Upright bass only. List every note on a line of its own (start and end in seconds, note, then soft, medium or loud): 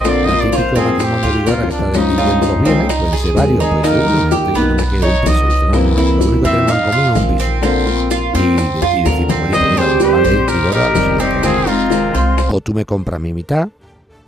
0.00 0.70 A#1 medium
0.76 1.20 F2 medium
1.23 1.46 D2 medium
1.47 2.59 C#2 medium
2.65 3.33 C2 medium
3.37 4.49 D#2 medium
4.55 5.22 B1 medium
5.26 6.38 C2 medium
6.44 7.12 F2 medium
7.15 8.28 A#1 loud
8.34 8.78 F2 medium
8.82 9.04 F2 medium
9.05 10.18 D#2 medium
10.24 10.91 A#1 medium
10.95 12.08 F1 loud
12.14 12.51 C2 medium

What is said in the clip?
la típico matrimonio vigorra que está dividiendo los bienes, pueden ser varios, puede ser uno, imagínate que nada más que es un piso. Dice, no, no, lo único que tenemos en común es un piso. Y, de- y decimos, oye, pues mira, lo normal es, vigorra, lo siguiente, lo normal es, o tú me compras mi mitad,